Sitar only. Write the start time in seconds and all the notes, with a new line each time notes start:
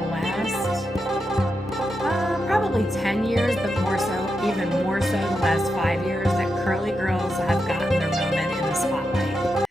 0.03 C5
0.24 A4
0.33 G4
0.44 A4
0.54 G4
0.64 F4
0.85 C5
0.97 A4
1.09 G4
1.20 A4
1.30 G4
1.40 F4
1.72 A4
1.81 G4
1.90 A4
1.99 G4
2.10 F4 C5
2.20 C5
2.31 C5
2.41 C5
2.62 C5
2.72 C5
2.84 C5
2.94 C5
3.05 C5
3.15 C5
3.37 D5
3.48 C5
3.56 D5
3.67 C5
3.76 A4
3.86 G4
3.97 A4
4.09 C5
4.18 C5
4.28 G4
4.38 F4
4.49 D4
4.62 C5
4.71 C4
4.80 C5
4.92 C5
5.01 D4
5.12 C5
5.22 F4
5.36 A4
5.42 G4
5.53 C5
5.64 C5
5.74 C5
5.85 C5
5.95 C5
6.05 C5
6.25 F4
6.36 C5
6.56 C5
6.88 C5
6.98 C5
7.08 C5
7.19 G4
7.30 F4
7.38 C5
7.49 G4
7.59 A4
7.69 C5
7.80 D5
7.90 C5
8.00 D5
8.12 F5
8.20 D5
8.32 C5
8.49 A4 C5
8.63 G4
8.71 F4
8.82 C4
8.93 C5
9.04 C5
9.14 D4
9.24 C5
9.35 F4
9.44 C5
9.56 G4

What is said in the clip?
last uh, probably 10 years, but more so, even more so, the last five years that curly girls have gotten their moment in the spotlight.